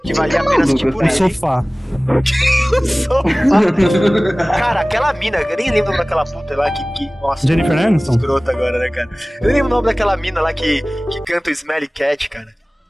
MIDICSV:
0, 0, Header, 1, 4, 480
1, 0, Start_track
1, 0, Key_signature, -2, "major"
1, 0, Tempo, 938967
1, 20, Time_signature, 4, 2, 24, 8
1, 5750, End_track
2, 0, Start_track
2, 0, Title_t, "Grand piano"
2, 0, Program_c, 0, 0
2, 23, Note_on_c, 0, 55, 33
2, 29, Note_on_c, 0, 60, 32
2, 38, Note_on_c, 0, 63, 29
2, 42, Note_on_c, 0, 65, 31
2, 49, Note_on_c, 0, 70, 39
2, 128, Control_c, 0, 64, 127
2, 1234, Note_on_c, 0, 72, 33
2, 1477, Note_on_c, 0, 74, 35
2, 1567, Note_off_c, 0, 72, 0
2, 1714, Note_on_c, 0, 75, 35
2, 1848, Note_off_c, 0, 74, 0
2, 1924, Note_off_c, 0, 55, 0
2, 1932, Note_on_c, 0, 55, 45
2, 1941, Note_off_c, 0, 60, 0
2, 1949, Control_c, 0, 64, 0
2, 1949, Note_on_c, 0, 60, 43
2, 1950, Note_off_c, 0, 63, 0
2, 1952, Note_off_c, 0, 65, 0
2, 1956, Note_off_c, 0, 70, 0
2, 1969, Note_on_c, 0, 50, 43
2, 1973, Note_on_c, 0, 72, 64
2, 1984, Note_on_c, 0, 65, 52
2, 2030, Control_c, 0, 64, 127
2, 2048, Note_off_c, 0, 75, 0
2, 2254, Note_off_c, 0, 72, 0
2, 2296, Note_on_c, 0, 74, 62
2, 2445, Note_off_c, 0, 74, 0
2, 2445, Note_on_c, 0, 75, 63
2, 2731, Note_off_c, 0, 75, 0
2, 2758, Note_on_c, 0, 74, 67
2, 2906, Note_off_c, 0, 74, 0
2, 2914, Note_on_c, 0, 74, 72
2, 3402, Note_on_c, 0, 79, 79
2, 3403, Note_off_c, 0, 74, 0
2, 3839, Note_on_c, 0, 56, 43
2, 3850, Note_off_c, 0, 60, 0
2, 3857, Note_off_c, 0, 55, 0
2, 3858, Note_on_c, 0, 60, 39
2, 3868, Control_c, 0, 64, 0
2, 3876, Note_off_c, 0, 50, 0
2, 3877, Note_on_c, 0, 62, 41
2, 3882, Note_on_c, 0, 77, 72
2, 3883, Note_off_c, 0, 65, 0
2, 3886, Note_off_c, 0, 79, 0
2, 3898, Note_on_c, 0, 65, 48
2, 3966, Control_c, 0, 64, 127
2, 4331, Note_off_c, 0, 77, 0
2, 4365, Note_on_c, 0, 74, 57
2, 4808, Note_off_c, 0, 56, 0
2, 4811, Note_on_c, 0, 59, 42
2, 4815, Note_off_c, 0, 62, 0
2, 4818, Note_off_c, 0, 60, 0
2, 4823, Note_on_c, 0, 62, 36
2, 4827, Control_c, 0, 64, 0
2, 4831, Note_on_c, 0, 63, 36
2, 4833, Note_off_c, 0, 65, 0
2, 4841, Note_on_c, 0, 65, 49
2, 4900, Control_c, 0, 64, 127
2, 5127, Note_off_c, 0, 74, 0
2, 5300, Note_on_c, 0, 74, 36
2, 5416, Note_on_c, 0, 71, 40
2, 5519, Note_off_c, 0, 74, 0
2, 5541, Note_on_c, 0, 69, 41
2, 5619, Note_off_c, 0, 71, 0
2, 5660, Note_on_c, 0, 67, 44
2, 5688, Note_off_c, 0, 69, 0
2, 5750, Note_off_c, 0, 59, 0
2, 5750, Note_off_c, 0, 62, 0
2, 5750, Note_off_c, 0, 63, 0
2, 5750, Note_off_c, 0, 65, 0
2, 5750, Note_off_c, 0, 67, 0
2, 5750, End_track
3, 0, Start_track
3, 0, Title_t, "Upright bass"
3, 0, Program_c, 1, 32
3, 22, Note_on_c, 1, 29, 58
3, 641, Note_off_c, 1, 29, 0
3, 664, Note_on_c, 1, 34, 43
3, 811, Note_off_c, 1, 34, 0
3, 823, Note_on_c, 1, 28, 49
3, 971, Note_off_c, 1, 28, 0
3, 981, Note_on_c, 1, 36, 63
3, 1758, Note_off_c, 1, 36, 0
3, 1934, Note_on_c, 1, 34, 65
3, 2716, Note_off_c, 1, 34, 0
3, 2897, Note_on_c, 1, 29, 62
3, 3839, Note_off_c, 1, 29, 0
3, 3863, Note_on_c, 1, 38, 67
3, 4637, Note_off_c, 1, 38, 0
3, 4818, Note_on_c, 1, 31, 64
3, 5750, Note_off_c, 1, 31, 0
3, 5750, End_track
4, 0, Start_track
4, 0, Title_t, "Muted upright bass strokes"
4, 1782, Note_on_c, 9, 29, 26
4, 1833, Note_off_c, 9, 29, 0
4, 2744, Note_on_c, 9, 29, 29
4, 2796, Note_off_c, 9, 29, 0
4, 4658, Note_on_c, 9, 29, 30
4, 4709, Note_off_c, 9, 29, 0
4, 5750, End_track
0, 0, End_of_file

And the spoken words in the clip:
Que valia a pena assistir por O ele. sofá. Sofá. Cara, aquela mina, eu nem lembro o nome daquela puta lá que. que nossa, Jennifer Aniston? escrota agora, né, cara? Eu nem lembro o nome daquela mina lá que, que canta o Smelly Cat, cara.